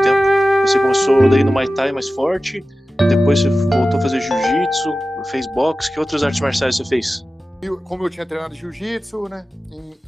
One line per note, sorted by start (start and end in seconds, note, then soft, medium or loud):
0.00 2.27 G4 loud
1.20 1.49 G2 medium
1.20 1.49 A#3 medium
1.20 1.50 D4 medium
1.20 1.50 F4 medium
1.20 1.51 G4 medium
2.99 4.03 G2 medium
2.99 4.04 F3 soft
2.99 4.04 A#3 medium
2.99 3.69 F4 medium
2.99 3.74 D5 medium
3.72 4.27 A4 medium
3.72 4.32 F5 medium
4.31 4.43 C5 medium
4.31 4.44 A5 medium
4.44 7.97 A#4 medium
4.44 7.97 G5 medium
6.21 7.25 G2 soft
6.21 7.25 F3 soft
6.21 7.26 A#3 medium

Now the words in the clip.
tempo? Você começou daí no Muay Thai mais forte, depois você voltou a fazer jiu-jitsu, fez boxe, que outras artes marciais você fez? Como eu tinha treinado jiu-jitsu, né, em,